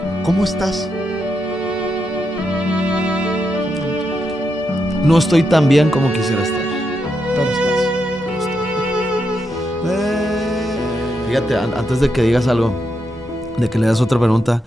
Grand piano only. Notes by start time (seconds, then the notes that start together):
0.02 F#2
0.33 D4
0.62 F#4
0.92 A4
1.20 D5
1.51 A4
1.78 F#4
2.08 D4
2.39 F#2
2.65 F#3
2.93 F#4
3.25 A4
3.53 D5
3.83 A4
4.12 F#4
4.39 D4
4.68 F#2
4.95 C#4
5.25 F#4
5.53 A4
5.82 C#5
6.11 A4
6.42 F#4
6.71 C#4
7.03 D2
7.34 B3
7.64 F#4
7.95 B4
8.26 F#4
8.57 B4
8.87 F#4
9.18 B3
9.51 E2
9.81 B3
10.12 E4
10.45 B4
10.78 E4
11.10 B4
11.39 E4
11.72 B3
12.04 B2
12.34 B3
12.64 E4
12.96 B4
13.29 E4
13.60 B4
13.92 E4
14.22 B3